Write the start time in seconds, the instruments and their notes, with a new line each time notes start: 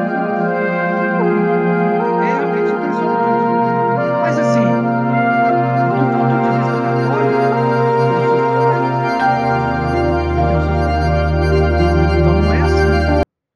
Already playing: ambient pad F3 G#3 F5 G5, synth drone A#3 F4, synth texture F4 G5, flugelhorn D5
0.42 flugelhorn C5
1.21 flugelhorn G#4
2.00 flugelhorn A#4
2.39 flugelhorn G#4
2.77 ambient pad C3, flugelhorn A#4
2.91 ambient pad C4
3.03 ambient pad A#4
3.08 ambient pad D5
3.97 flugelhorn D5
4.35 flugelhorn D5
5.12 flugelhorn F5
5.51 flugelhorn F4
5.91 flugelhorn G4
7.12 flugelhorn G#4
7.53 flugelhorn A#4
8.72 flugelhorn F4
9.08 sub bass D#2, ambient pad D#3
9.20 felt piano G5
9.86 ambient pad G4
9.93 felt piano F4
10.38 felt piano F5
11.52 felt piano G4
11.79 felt piano F3
13.08 felt piano D4